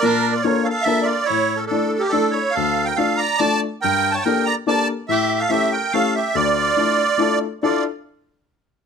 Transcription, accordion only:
\new Staff \with { instrumentName = "Accordion" } { \time 3/4 \key d \minor \tempo 4 = 142 bes'8. d''16 cis''8 f''32 f''32 r16 e''8 d''8 | cis''8. a'16 a'8. g'16 a'8 cis''8 | f''8. g''16 f''8 bes''8 a''8 r8 | g''8. a''16 g''8 bes''8 a''8 r8 |
e''8. f''16 e''8 g''8 f''8 e''8 | d''2~ d''8 r8 | d''8 r2 r8 | }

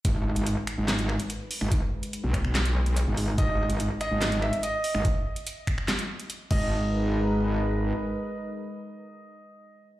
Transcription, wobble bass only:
\new Staff \with { instrumentName = "Wobble bass" } { \clef bass \time 4/4 \key gis \minor \tempo 4 = 144 gis,,8. gis,,8 r8 gis,,4 r4 gis,,16~ | gis,,16 r4 b,,8 b,,4. gis,,8. | gis,,8. gis,,8 r8 gis,,4 r4 gis,,16 | r2. r8 gis,,8~ |
gis,,2. r4 | r1 | }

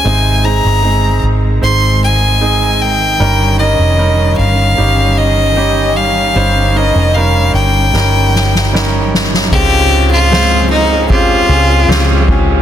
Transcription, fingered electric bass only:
\new Staff \with { instrumentName = "Fingered electric bass" } { \clef bass \time 4/4 \key ees \mixolydian \tempo 4 = 76 aes,,8. g,,8. aes,,8 aes,,2 | g,,8. f,,8. g,,8 g,,2 | g,,8. f,,8. g,,8 g,,2 | des,2~ des,8 des,8 des,4 | }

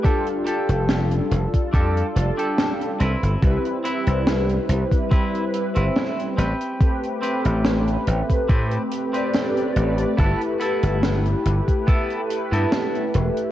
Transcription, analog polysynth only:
\new Staff \with { instrumentName = "Analog polysynth" } { \time 4/4 \key g \mixolydian \tempo 4 = 71 <g d' f' a'>2~ <g d' f' a'>8 <g d' f' a'>4 r8 | <g c' e' b'>2~ <g c' e' b'>8 <g c' e' b'>4 r8 | <a c' g' b'>2~ <a c' g' b'>8 r16 <a c' g' d''>4~ <a c' g' d''>16 | <a e' g' b'>2~ <a e' g' b'>8 <a e' g' b'>4. | }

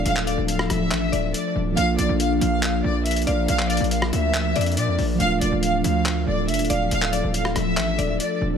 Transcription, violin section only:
\new Staff \with { instrumentName = "Violin section" } { \time 4/4 \key d \minor \tempo 4 = 140 f''8 d''8 f''8 e''4. d''8 r8 | f''8 d''8 f''8 f''4 d''8 e''8 f''8 | f''8 d''8 f''8 e''4. d''8 r8 | f''8 d''8 f''8 f''4 d''8 e''8 f''8 |
f''8 d''8 f''8 e''4. d''8 r8 | }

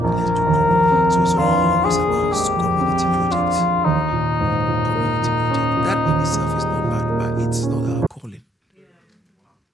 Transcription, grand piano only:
\new Staff \with { instrumentName = "Grand piano" } { \clef bass \time 4/4 \key ees \mixolydian \tempo 4 = 58 bes,,16 f,16 ees,16 f,16 c'16 f,16 d'16 f,16 bes,,16 bes16 aes16 f,16 c'16 f,16 d'16 f,16 | ees,16 bes,16 aes,16 bes,16 bes16 bes,16 des'16 bes,16 ees,16 aes16 g16 bes,16 bes16 bes,16 des'16 bes,16 | }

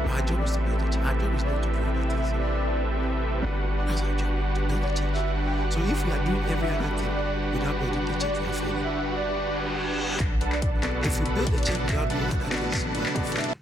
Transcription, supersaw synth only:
\new Staff \with { instrumentName = "Supersaw synth" } { \time 4/4 \key g \major \tempo 4 = 142 <c' g' a' b' e''>1~ | <c' g' a' b' e''>1 | <d' fis' g' b' fis''>1~ | <d' fis' g' b' fis''>1 |
<d' fis' g' b' fis''>1~ | <d' fis' g' b' fis''>1 | r8 <d' a' b' fis'' a''>16 <d' a' b' fis'' b''>16 <d' a' fis'' a''>8 <d' a' b' fis'' a''>16 <d' a' b' fis'' a''>16 <d' a' fis'' a''>8 <d' a' b' fis'' b''>16 <d' a' b' fis'' a''>16 <d' a' b' fis'' a''>8 <d' a' b' fis'' a''>16 <d' a' b' fis'' a''>16 | <d' a' b' fis'' a''>16 r16 <d' a' b' fis'' a''>16 <d' a' b' fis'' b''>16 r8 <d' a' b' fis'' a''>16 <d' a' b' fis'' a''>16 <d' a' b' a''>8 <d' a' b' fis'' b''>16 <d' a' b' fis'' a''>16 <d' a' b' fis''>8 <d' a' b' fis'' a''>16 <d' a' b' fis'' a''>16 | }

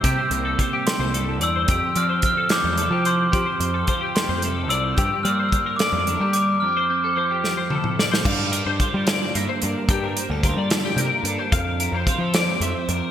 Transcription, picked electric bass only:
\new Staff \with { instrumentName = "Picked electric bass" } { \clef bass \time 6/8 \key f \major \tempo 4. = 73 c16 r16 c,8 r8. c,8. e,8 | f,16 r16 f8 r8. e,8 f8. | f16 r16 f,8 r8. f,8. c,8 | g,16 r16 g8 r8. f,8 g8. |
r2. | g,8. g,16 r16 g8 r16 g,16 r16 g,16 r16 | g,8 r16 d,8 g8 r16 c16 r16 g,16 r16 | f,8. f,16 r16 f8 r16 f,16 r16 f,16 r16 | }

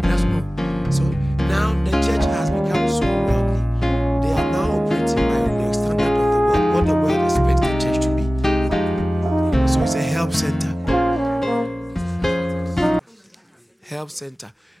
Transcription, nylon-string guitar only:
\new Staff \with { instrumentName = "Nylon-string guitar" } { \time 4/4 \key f \minor \tempo 4 = 111 << { <f bes des'>8 r8 <f bes des'>4 r8 <f bes des'>4 <aes des' f'>8~ | <aes des' f'>4 <aes des' f'>8 <des' f'>4. <aes des' f'>8 r8 | <aes des' f'>4 <aes des' f'>8 <aes des' f'>4. <aes des' f'>4 | <aes ees' g'>8 r8 <aes ees' g'>4 <aes ees' g'>4. <aes ees' g'>8 |
<aes ees' g'>4 r8 <ees a c'>4. <ees a c'>8 r8 | \key bes \minor <des' aes' c''>4 <des' aes' c''>4 r8 <des' aes' c''>4 <ges des' f'>8 | } \\ { g,2 g,2 | ees2 bes,2 | ees2 bes,2 | f2 c2 |
f2 f,2 | bes2 f2 | } >> }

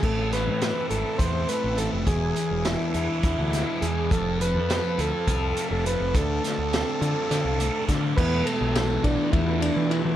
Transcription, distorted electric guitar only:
\new Staff \with { instrumentName = "Distorted electric guitar" } { \clef bass \time 7/8 \tempo 4 = 103 a,8 e8 c'8 e'8 c'8 a8 e8 | e,8 e8 d'8 e'8 d'8 gis8 e8 | f,8 f8 c'8 f'8 c'8 a8 f8 | d8 d8 c'8 f'8 c'8 a8 d8 |
<e, b, e>4. <e, b, e>2 | }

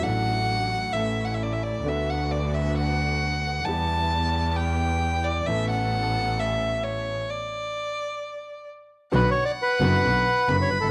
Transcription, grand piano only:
\new Staff \with { instrumentName = "Grand piano" } { \clef bass \time 4/4 \key a \mixolydian \tempo 4 = 132 <a,, a, fis a d' a'>2 <a,, a, e a cis' a'>2 | <d, d a b fis'>1 | <e, e g b g'>1 | <a,, a, e b cis' a'>1 |
r1 | \key b \minor <b,, b, d fis b fis'>8 r4 <fis,, fis, d fis b fis'>8 <b,, b, d fis b fis'>8 r8 <fis,, fis, d fis b fis'>8 r32 fis,,32 g,,32 r32 | }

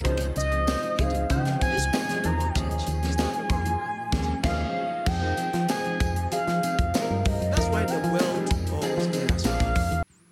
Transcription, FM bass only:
\new Staff \with { instrumentName = "FM bass" } { \clef bass \time 4/4 \key f \minor \tempo 4 = 96 des,8 des,8. r16 des,8 des8 r16 des,16 r8 fes,8 | ees,8 ees,8. r16 f,8 r8 ees,8 ees,8 r8 | f,8 r16 f16 r8 f,8 f16 f16 r16 f,16 r16 g,16 g,16 ges,16 | f,8 r16 f16 r8 f,8 f16 f16 r16 f,16 bes,,16 bes,,16 f,16 fes,16 | }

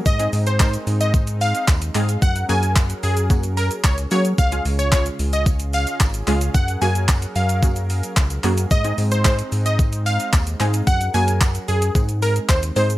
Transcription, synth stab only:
\new Staff \with { instrumentName = "Synth stab" } { \time 4/4 \key ges \lydian \tempo 4 = 111 r16 <aes c' ees' aes'>8 r16 <aes c' ees' bes'>4. r4 <aes c' ees' aes'>8 | r8 <bes des' ges' aes'>4 r8 <bes des' ges' aes'>4 r8 <bes des' ges' aes'>8 | r16 <aes des' f' aes'>8 r16 <aes des' f' aes'>4. r4 <aes des' f' aes'>8 | r8 <bes des' ges' aes'>4 r8 <bes des' ges' aes'>4 r8 <bes des' ges' aes'>8 |
r16 <aes c' ees' aes'>8 r16 <aes c' ees' aes'>4. r4 <aes c' ees' aes'>8 | r8 <bes des' ges' aes'>4 r8 <aes c' ees' aes'>4 r8 <aes c' ees' aes'>8 | }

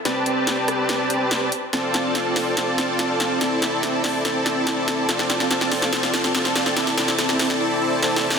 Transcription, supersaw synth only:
\new Staff \with { instrumentName = "Supersaw synth" } { \time 4/4 \key a \minor \tempo 4 = 143 <c' g' b' d'' a''>2.~ <c' g' b' d'' a''>8 r8 | <c' f' a' d'' a''>2 <c' f' a' d'' a''>2 | <c' e' a' d'' a''>2 <c' e' a' d'' a''>2 | <c' f' a' d'' a''>4 <c' f' a' d'' a''>4 <c' f' a' d'' a''>4 <c' f' a' d'' a''>4 |
<c' e' a' d'' a''>8 <c' e' a' d'' a''>8 <c' e' a' d'' a''>8 <c' e' a' d'' a''>8 <c' e' a' d'' a''>8 <c' e' a' d'' a''>8 <c' e' a' d'' a''>8 <c' e' a' d'' a''>8 | }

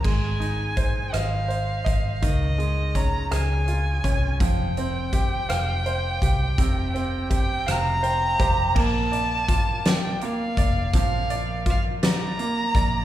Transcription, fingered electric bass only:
\new Staff \with { instrumentName = "Fingered electric bass" } { \clef bass \time 6/8 \key bes \major \tempo 4. = 55 aes,,4. aes,,4 aes,,8 | des,4. des,4 c,8 | f,,4. f,,4 c,8 | f,,4. f,,4 f,,8 |
bes,,2~ bes,,8 f,,8 | bes,,2~ bes,,8 bes,,8 | }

